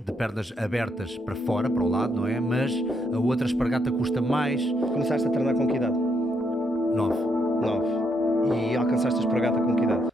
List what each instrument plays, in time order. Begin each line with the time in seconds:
0.09 synth texture A3 A4, synth drone B3, kick, closed hi-hat
0.22 synth drone E4 D5
0.39 synth drone A4
0.44 closed hi-hat
0.79 closed hi-hat
1.14 closed hi-hat
1.49 kick, closed hi-hat
1.84 closed hi-hat
2.02 kick
2.20 closed hi-hat
2.55 closed hi-hat
2.89 kick, closed hi-hat
3.25 closed hi-hat
3.60 closed hi-hat
3.72 synth drone B4
3.95 closed hi-hat
4.30 kick, closed hi-hat
4.65 closed hi-hat
4.82 kick
5.00 closed hi-hat
5.35 closed hi-hat
5.70 kick, closed hi-hat
6.05 closed hi-hat
6.20 synth drone A4
6.41 closed hi-hat
6.76 closed hi-hat
7.10 kick, closed hi-hat
7.46 closed hi-hat
7.63 kick
7.81 closed hi-hat
8.12 closed hi-hat
8.51 kick, closed hi-hat
8.86 closed hi-hat
9.21 closed hi-hat
9.28 synth drone B4
9.56 closed hi-hat
9.91 kick, closed hi-hat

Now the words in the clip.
de pernas abertas para fora, para o lado, não é? Mas a outra espargata custa mais. Começaste a treinar com que idade? Nove. Nove. E alcançaste a espargata com que idade?